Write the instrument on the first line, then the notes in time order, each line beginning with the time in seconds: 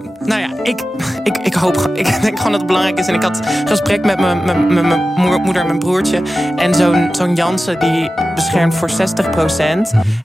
upright piano
0.06 E5
0.21 C3
0.51 D5
0.59 A3 C4 A4 E5
0.79 C5
0.94 C3
1.15 E5
1.29 A3 C4 A4 F#5
1.60 E5
1.67 D3 F#4 D5
1.98 E5
2.04 C3 E4 F#5
2.34 A5
2.40 B2 D4 F#5
2.69 F#5
2.75 G2 B3 D5
2.97 F#5
3.11 A2
3.40 E5
3.46 D3 C4 A4 F#5
3.66 D5
3.82 D2
4.04 F#5
4.18 F#1 F#2 G5
4.48 F#5
4.54 G2 B3 E5
4.84 F#5
4.90 D3 B3 B4 G5
5.20 B5
5.26 D2 G5
5.57 G5
5.63 D3 B3 B4
6.00 D2 F#3
6.29 E5
6.36 D3 C4 A4 F#5
6.58 D5
6.72 G2 B3 E5
6.94 F#5
7.09 D3 B3 G4 G5
7.39 F#5
7.45 B2 D#4
7.74 E5
7.81 D#3 B3 A4 F#5
8.02 E5
8.17 E2 G3 F#5
8.38 G5
8.53 E3 B3 G4 B4
8.74 E5
8.88 A1 A2
9.18 D5
9.24 E1 E2 E5
9.45 C#5
9.60 G3 C#4 A4 E5
9.81 E5
9.96 A1 A2 F#5